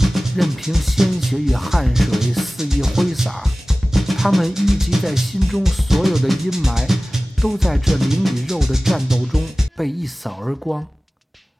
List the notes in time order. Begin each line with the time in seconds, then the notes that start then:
0.00 kick, snare, closed hi-hat, shekere
0.13 snare, closed hi-hat, shekere
0.25 closed hi-hat, shekere
0.40 snare
0.50 closed hi-hat, shekere
0.63 closed hi-hat, shekere
0.74 kick, snare, closed hi-hat, shekere
0.87 kick, shekere
0.98 snare, closed hi-hat, shekere
1.11 closed hi-hat, shekere
1.22 closed hi-hat, shekere
1.47 kick, open hi-hat, shekere
1.62 snare, closed hi-hat
1.71 kick, closed hi-hat, shekere
1.86 kick
1.96 kick, closed hi-hat, shekere
2.00 snare
2.09 snare, shekere
2.21 closed hi-hat, shekere
2.37 snare
2.47 closed hi-hat, shekere
2.59 closed hi-hat, shekere
2.71 kick, closed hi-hat, shekere
2.83 kick, snare, shekere
2.94 snare, closed hi-hat, shekere
3.07 shekere
3.19 closed hi-hat, shekere
3.44 kick, open hi-hat, shekere
3.59 closed hi-hat
3.68 kick, closed hi-hat, shekere
3.83 kick
3.93 kick, snare, closed hi-hat, shekere
4.06 snare, closed hi-hat, shekere
4.18 snare, closed hi-hat, shekere
4.33 snare
4.43 closed hi-hat, shekere
4.56 snare, closed hi-hat, shekere
4.67 kick, snare, closed hi-hat, shekere
4.80 kick, shekere
4.92 snare, closed hi-hat, shekere
5.05 snare, closed hi-hat, shekere
5.17 closed hi-hat, shekere
5.41 kick, open hi-hat, shekere
5.54 closed hi-hat
5.66 kick, closed hi-hat, shekere
5.79 kick
5.90 kick, snare, closed hi-hat, shekere
6.03 snare, shekere
6.15 closed hi-hat, shekere
6.29 snare
6.39 closed hi-hat, shekere
6.52 closed hi-hat, shekere
6.64 kick, closed hi-hat, shekere
6.77 kick, shekere
6.89 snare, closed hi-hat, shekere
7.03 shekere
7.13 closed hi-hat, shekere
7.38 kick, open hi-hat, shekere
7.50 closed hi-hat
7.62 kick, closed hi-hat, shekere
7.75 kick
7.87 kick, snare, closed hi-hat, shekere
8.00 snare, closed hi-hat, shekere
8.10 closed hi-hat, shekere
8.25 snare
8.36 closed hi-hat, shekere
8.49 closed hi-hat, shekere
8.61 kick, closed hi-hat, shekere
8.74 kick, shekere
8.86 snare, closed hi-hat, shekere
8.99 closed hi-hat, shekere
9.10 closed hi-hat, shekere
9.34 kick, open hi-hat, shekere
9.47 closed hi-hat
9.59 kick, closed hi-hat, shekere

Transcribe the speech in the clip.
任凭鲜血与汗水肆意挥洒。他们淤积在心中所有的阴霾。都在这灵与肉的战斗中被一扫而光。